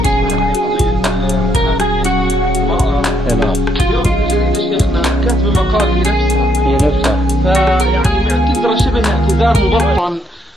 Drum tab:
HH |x-x-x-x-x-x-x-x-|x-x-x-x-x-x-x-x-|x-x-x-x-x-x-x-x-|x-x-x-x-x-x-x-x-|
CP |--------x-------|--------x-------|--------x-------|--------x-------|
SD |--------------r-|-----------r-r--|--------------r-|-------------r--|
BD |o-----o-----o---|------o-------o-|o-----o-----o---|------o---------|

HH |x-x-x-x-x-x-x-x-|
CP |--------x-------|
SD |--------------r-|
BD |o-----o-----o---|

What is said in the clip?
يعني قضية هذه المرأة. نعم. اليوم في الجريدة شيخنا كاتبة مقال هي نفسها. هي نفسها. فيعني معتذرة شبه اعتذار مبطن.